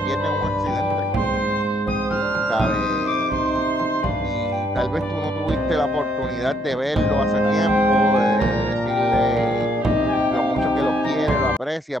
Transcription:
Already playing: G2 D4 C5 C6
0.19 B5
0.42 D4 B4, frame drum
0.66 G5, frame drum
0.90 frame drum
1.14 G#2 C4 C5 C6, frame drum
1.86 C4 C5 D#6, frame drum
2.10 F6, frame drum
2.22 D4
2.35 frame drum
2.59 C3 D#4 C5 D#6, frame drum
3.06 D6
3.30 D#4 C5 C6, frame drum
3.56 frame drum
3.79 frame drum
4.03 G2 D4 B4 F5, frame drum
4.52 G5
4.75 D4 B4 B5, frame drum
5.01 D5, frame drum
5.24 frame drum
5.48 C3 C4 C5 D#5, frame drum
6.22 frame drum
6.47 frame drum
6.71 frame drum
6.95 G#2 C4 C5 D#5, frame drum
7.44 F5
7.67 G5, frame drum
7.93 frame drum
8.14 G#5, frame drum
8.38 A#2 D4 A#4 A#5, frame drum
8.88 G5
9.13 frame drum
9.37 G#4 F5, frame drum
9.61 frame drum
9.83 C3 D#4 G4 D#5, frame drum
10.08 G#5
10.13 G5
10.32 F5
10.56 D#4 G4 G5, frame drum
10.80 G#5, frame drum
11.04 A#5, frame drum
11.27 G2 D4 G4 C6, frame drum

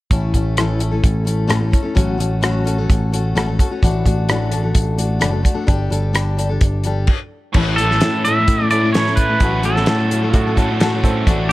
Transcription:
0.11 A1 A2 E3 A3 C#4 E4 A4, kick, closed hi-hat
0.34 A1 A3 C#4 E4 A4, kick, closed hi-hat
0.57 A2 E3 A3 C#4 E4 A4, cross-stick, closed hi-hat
0.79 A3 C#4 E4 A4, closed hi-hat
0.91 A3 C#4 E4 A4
1.04 A1, kick, closed hi-hat
1.25 A3 C#4 E4 A4, closed hi-hat
1.47 A1 A2 E3 A3 C#4 E4 A4, cross-stick, closed hi-hat
1.59 A3 C#4 E4 A4
1.71 A3 C#4 E4 A4, kick, closed hi-hat
1.82 A3 C#4 E4 A4
1.95 A1 A2 F#3 A3 C#4 F#4 A4, kick, closed hi-hat
2.18 A1 A3 C#4 F#4 A4, closed hi-hat
2.41 A2 F#3 A3 C#4 F#4 A4, cross-stick, closed hi-hat
2.64 A3 C#4 F#4 A4, closed hi-hat
2.78 A3 C#4 F#4 A4
2.90 A1, kick, closed hi-hat
3.12 A3 C#4 F#4 A4, closed hi-hat
3.35 A1 A2 F#3 A3 C#4 F#4 A4, cross-stick, closed hi-hat
3.47 A3 C#4 F#4 A4
3.59 A3 C#4 F#4 A4, kick, closed hi-hat
3.70 A3 C#4 F#4 A4
3.82 A1 A2 E3 A3 D4 F#4 A4, kick, closed hi-hat
4.06 A1 A3 D4 F#4 A4, kick, closed hi-hat
4.29 A2 E3 A3 D4 F#4 A4, cross-stick, closed hi-hat
4.52 A3 D4 F#4 A4, closed hi-hat
4.63 A3 D4 F#4 A4
4.75 A1, kick, closed hi-hat
4.98 A3 D4 F#4 A4, closed hi-hat
5.19 F#1 A2 E3 A3 D4 F#4 A4, cross-stick, closed hi-hat
5.31 A3 D4 F#4 A4
5.43 A3 D4 F#4 A4, kick, closed hi-hat
5.55 A3 D4 F#4 A4
5.67 G1 G3 D4 G4 A4, kick, closed hi-hat
5.90 G1 G3 D4 G4 A4, closed hi-hat
6.13 G3 D4 G4 A4, cross-stick, closed hi-hat
6.37 G3 D4 G4 A4, closed hi-hat
6.49 D4 G4 A4
6.61 G1, kick, closed hi-hat
6.84 G3 D4 G4 A4, closed hi-hat
7.07 kick, crash
7.54 A1 A2 E3 A3 C#4 E4 A4, kick, crash
7.76 A3 C#4 E4 A4, closed hi-hat
7.81 A4
7.90 A3 C#4 E4 A4, snare
8.01 A2 E3 A3 C#4 E4 A4, snare, closed hi-hat
8.25 A3 C#4 E4 A4 E5, closed hi-hat
8.38 A3 C#4 A4
8.48 A2, kick, closed hi-hat
8.59 A3 C#4 E4 A4
8.70 A3 C#4 E4 A4 D5, closed hi-hat
8.74 A2 E3
8.83 A3 C#4 E4 A4
8.93 A2 E3 A3 C#4 E4 A4 C#5, snare, closed hi-hat
9.06 A3 C#4 E4 A4, snare
9.16 B4, kick, closed hi-hat
9.29 A3 C#4 E4 A4
9.40 A1 A2 F#3 A3 C#4 F#4 A4, kick, closed hi-hat
9.63 A3 C#4 F#4 A4, closed hi-hat
9.76 C#4 F#4 A4, snare
9.86 A2 A3 C#4 F#4 A4, snare, closed hi-hat
10.10 A3 C#4 F#4 A4, closed hi-hat
10.23 C#4 F#4 A4
10.30 A2 F4, closed hi-hat
10.34 F#4, kick
10.47 C#4 F#4 A4
10.57 A2 F#3 A3 C#4 F#4 A4, kick, closed hi-hat
10.70 C#4 F#4 A4
10.78 A2 F#3 A3 C#4 F#4, snare, closed hi-hat
10.83 A4
10.93 C#4 F#4 A4
11.04 C4 A4, kick, closed hi-hat
11.27 A1 A2 D3 E3 A3 D4 F#4 A4, kick, closed hi-hat

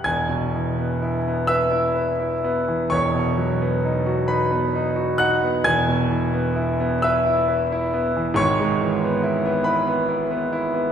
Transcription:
0.04 E1 E2 G#5 G#6
0.29 B2
0.56 E3
0.78 B3
1.02 E4
1.28 B3
1.47 B4 E5 E6
1.71 E4
1.96 B4
2.20 E4
2.44 B3
2.68 E3
2.90 E1 E2 C#5 C#6
3.15 B2
3.38 F#3
3.61 B3
3.85 D#4
4.06 F#4
4.28 D#4 B4 B5
4.52 B3
4.75 D#4
4.96 F#4
5.18 D#4 F#5 F#6
5.43 B3
5.64 E1 E2 G#5 G#6
5.88 B2
6.11 E3
6.33 B3
6.56 E4
6.80 B3
7.02 B4 E5 E6
7.26 E4
7.48 B4
7.72 E4
7.94 B3
8.17 E3
8.34 G#1 G#2 C#5 C#6
8.60 G#3
8.81 E3
9.04 B3
9.24 E4
9.46 B3
9.64 E4 B4 B5
9.87 B3
10.09 E4
10.31 B3
10.53 E4
10.74 B3

